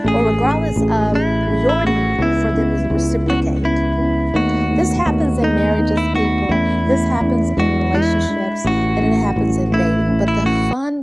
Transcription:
<<
  \new Staff \with { instrumentName = "Clean electric guitar" } { \time 6/8 \key a \major \tempo 4. = 56 gis'4. e'8. e'16 fis'8 | e'4. fis'8 e'4 | fis'4. dis'8. e'16 fis'8 | e'4. fis'8 e'4 |
fis'4. e'8. e'16 fis'8 | }
  \new Staff \with { instrumentName = "Felt piano" } { \time 6/8 \key a \major <a cis' gis'>8 <a cis' gis'>8 <a cis' gis'>8 <a cis' gis'>8 <a cis' gis'>8 <a cis' gis'>8 | <b cis' e'>8 <b cis' e'>8 <b cis' e'>8 <b cis' e'>8 <b cis' e'>8 <b cis' e'>8 | <a b dis'>8 <a b dis'>8 <a b dis'>8 <a b dis'>8 <a b dis'>8 <a b dis'>8 | <a cis' e'>8 <a cis' e'>8 <a cis' e'>8 <gis d' e'>8 <gis d' e'>8 <gis d' e'>8 |
<a cis' e'>8 <a cis' e'>8 <a cis' e'>8 <a cis' e'>8 <a cis' e'>8 <a cis' e'>8 | }
  \new Staff \with { instrumentName = "Fingered electric bass" } { \clef bass \time 6/8 \key a \major a,,4 a,,2 | cis,4 cis,2 | dis,4 dis,2 | e,4 e,8 e,4 r8 |
a,,4 a,,2 | }
>>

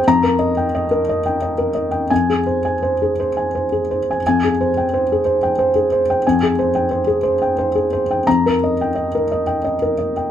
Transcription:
<<
  \new Staff \with { instrumentName = "Felt piano" } { \time 3/4 \key f \minor \tempo 4 = 88 << { bes''8 r2 r8 | aes''8 r2 r8 | aes''8 r2 r8 | r2. |
bes''8 r2 r8 | } \\ { r16 bes'16 ees''16 g''16 ees''16 bes'16 ees''16 g''16 ees''16 bes'16 ees''16 g''16 | r16 aes'16 c''16 aes''16 c''16 aes'16 c''16 aes''16 c''16 aes'16 c''16 aes''16 | r16 aes'16 c''16 g''16 c''16 aes'16 c''16 g''16 c''16 aes'16 c''16 g''16 | aes''16 aes'16 c''16 g''16 c''16 aes'16 c''16 g''16 c''16 aes'16 c''16 g''16 |
r16 bes'16 ees''16 g''16 ees''16 bes'16 ees''16 g''16 ees''16 bes'16 ees''16 g''16 | } >> }
  \new Staff \with { instrumentName = "Felt piano" } { \clef bass \time 3/4 \key f \minor f,2. | f,2. | f,2. | f,2. |
f,2. | }
>>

